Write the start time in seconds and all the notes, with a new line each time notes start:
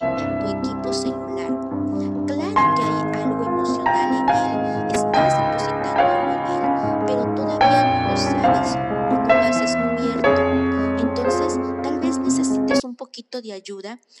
Already playing: C2 C5 E5
0.16 G2
0.39 G3
0.62 C4
0.84 G4
1.05 C4
1.27 G4
1.49 C4
1.71 G2
1.93 G3
2.15 G2
2.38 G3
2.56 G#1 G#5 C6
2.81 G#2
3.03 G#3
3.25 C4
3.46 F4
3.68 C4
3.86 F4 G5 A#5
4.10 C4
4.28 G#2 F5 G#5
4.54 G#3
4.75 G#2
4.95 G#3
5.14 C#2 D#5 G5
5.38 G#2
5.60 G#3
5.81 C#4
5.96 C#5 F5 G5
6.02 F4
6.22 C#4
6.43 F4
6.64 C#4
6.83 G#2
7.01 G#3
7.23 G#2
7.43 G#3
7.61 A#1 C#5 G5
7.84 F2
8.05 G3
8.26 C#4
8.44 C2 C5 F5
8.68 C3
8.90 G#3
9.11 C4
9.29 E2 C5 E5
9.56 E3
9.78 A#3
10.02 C4
10.24 F2 G#4 C#5
10.52 C3
10.77 G#3
11.02 C4
11.24 F4 G#4 C5
11.53 C4
11.78 F4
12.03 C4
12.27 C3
12.50 G#3
12.71 C3 C#5